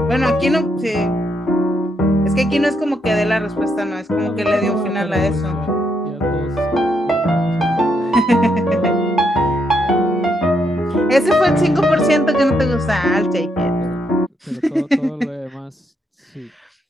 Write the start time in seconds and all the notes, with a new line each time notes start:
Already playing: D#2 D#3 A#4
0.25 C#5
0.41 F#3 C#4 D#4 F4
0.94 A#1
1.47 F#3 C#4 D#4 F4
1.99 D#2 G3
2.51 B3 C#4 D#4 G4
3.04 A#1
3.56 B3 C#4 D#4 G4
4.09 G#2 B4
4.46 D#5
4.61 G#3 B3 F#4
5.15 D#2
5.68 G#3 B3 F#4
6.20 C#2 B4
6.57 D5
6.72 A3 B3 C#4 F4
6.76 G5
7.09 E5
7.24 A1 E5
7.28 F5
7.61 G5
7.77 A3 B3 C#4 F4 A5
8.13 B5
8.30 F#2 A#3 A#5
8.67 C#5
8.82 F#3 G#3 A#3 F4 F5
9.18 G#5
9.35 C#2 A#5
9.70 G#5
9.88 F#3 G#3 A#3 F4 F#5
10.24 F5
10.41 F2 D#5
10.78 G#4
10.94 G#3 D#4 F4 B4
11.31 D#5
11.46 A#1 D3 D5
11.83 D#5
11.98 G#3 A#3 D4 F#4 D5
12.34 C#5
12.50 D#2
13.03 F#3 C#4 D#4 F4
13.56 A#1
14.09 F#3 C#4 D#4 F4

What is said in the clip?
Bueno, aquí no, pues sí. Es que aquí no es como que dé la respuesta, no, es como No, que le dio un final a pero, pues, eso. ya, ya todos, ya nos vamos felices, ya, terminó todo. Pero, Pero bueno, Ese fue el 5% que no te gusta. I'll take it. pero, pero todo, todo lo demás, sí.